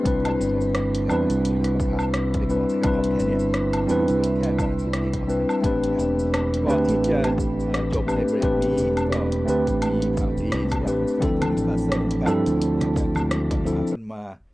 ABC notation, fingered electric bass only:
X:1
M:4/4
L:1/16
Q:"Swing 16ths" 1/4=86
K:C
V:1 name="Fingered electric bass" clef=bass
C,,2 G,,,4 E,, C,,8 z | C,,2 G,,,4 E,, C,,8 z | A,,,2 E,,,4 D,, A,,,8 z | A,,,2 E,,,4 D,, A,,,4 E,,, C,,2 A,,, z |
D,,2 A,,,4 G,, D,,8 z |]